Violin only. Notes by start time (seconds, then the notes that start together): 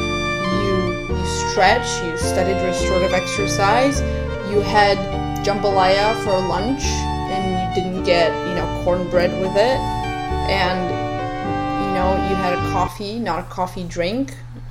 0.00 D6
0.44 C6
0.87 D6
1.13 A#5
1.57 F#5
2.23 F5
2.79 C6
3.10 D6
3.69 D5
4.29 C5
4.34 D5
4.40 C5
4.55 D5
5.12 F#5
5.44 G5
5.57 F#5
5.72 G5
6.28 A#5
6.58 F#5
6.67 G5 A5
6.82 A5
7.28 F#5
7.71 F#5
7.94 D#5
8.00 D5
8.32 D5
8.87 C5
9.15 D5
9.45 A5
10.03 G5
10.30 A5
10.63 C5 D5
10.75 D5
11.19 C5
12.02 D5
12.10 D#5
12.16 D5
12.46 G5